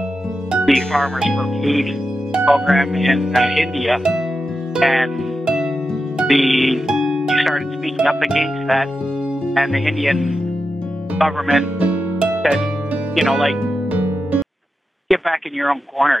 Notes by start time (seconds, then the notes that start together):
Already playing: F#2 A4 E5
0.24 A3
0.51 F#4 F#5
0.75 A4
0.96 E4
1.22 G#2 G#3 B3 G#5
1.26 C#4 B4
1.66 B3
1.96 B4
2.34 C#4 F#5
2.66 F#2 F#3 D4 F#4 B4
3.07 D4
3.36 B4 F#5
3.77 F#4
4.05 E3 B3 E4 F#4 E5
4.48 E4
4.75 F#4 B4
5.18 F#4
5.47 D3 F#4 E5
5.89 A3
6.19 F#4 F#5
6.60 E4
6.88 D3 F#4 G#5
7.28 C#4 F#5
7.60 F#4
7.99 D4 E5
8.29 C#3 G#4 F5
8.70 C#4
9.01 G#4
9.41 F4
9.69 G#2
10.10 F3
10.40 F4
10.81 C#4
11.09 F#2 E3
11.50 A3 C#4
11.79 F#3 A3 C#4 E4
12.22 A4 E5
12.50 G#2 D3 D5
12.91 B3 D4
13.21 G#3 B3 B4
13.62 B3
13.91 F#2 D3
14.32 C#4 D4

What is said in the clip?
the Farmers for Food program in uh, India, and the he started speaking up against that and the Indian government said, you know, like, get back in your own corner.